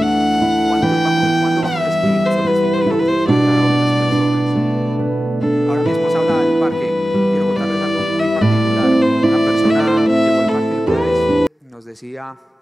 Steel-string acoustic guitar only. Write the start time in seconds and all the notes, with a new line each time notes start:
Already playing: D2 A3 E4
0.01 D4
0.42 E4
0.83 E3 E4
1.23 B3
1.63 E4
2.03 G3
2.45 B3
2.86 E4
3.28 B2 D4
3.69 B3
4.12 D4
4.55 A3
4.99 B3
5.43 D4
5.85 E3 E4
6.29 B3
6.72 E4
7.14 G3
7.57 B3
7.99 E4
8.41 A2 E4
8.83 C4
9.24 E4
9.64 A3
10.06 C4
10.46 E4
10.87 E2 G4
11.29 D4